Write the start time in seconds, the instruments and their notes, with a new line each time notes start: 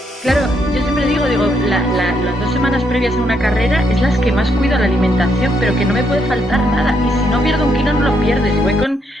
Already playing: sub bass E1, ambient pad B3 E4 G4 B4, synth pluck E4, cymbal swell
0.28 sub bass B1, tuba B1, double bass section B1, trombone section F#3 B3, ambient pad B3 D4 F#4 B4, synth pluck B3, viola section B3 D4, cello section D4, french horn section D4, violin section F#4 B4 D6, impact
0.67 synth pluck D4
1.07 synth pluck B4
1.46 synth pluck B3
1.83 trombone section F#3 B3, french horn section B3, cello section B3, synth pluck B4, violin section B5
2.62 synth pluck B3
3.01 synth pluck F#4
3.38 sub bass B1, double bass section B1, tuba B1, french horn section F#3, trombone section F#3 B3, cello section F#3, viola section B3 D4, ambient pad B3 D4 F#4 B4, synth pluck B3, violin section F#4 B4 F#5
3.79 synth pluck D4
4.17 french horn section G3, cello section G3, synth pluck B4, violin section G5
4.43 french horn section F#3, cello section F#3, violin section F#5
4.57 synth pluck B3
4.69 french horn section G3, cello section G3, violin section G5
4.94 french horn section F#3, trombone section F#3 B3, cello section F#3, synth pluck B4, violin section F#5
5.74 synth pluck B3
6.13 synth pluck F#4
6.51 tuba G#1, double bass section G#1, sub bass G#1, trombone section D#3 B3, synth pluck G#3, ambient pad B3 D#4 G#4 B4, viola section B3 D#4, french horn section B3, cello section B3, violin section G#4 B4 B5
6.91 synth pluck B3
7.30 synth pluck G#4
7.68 synth pluck G#3
8.08 trombone section D#3 B3, cello section G#3, french horn section G#3, synth pluck G#4, violin section G#5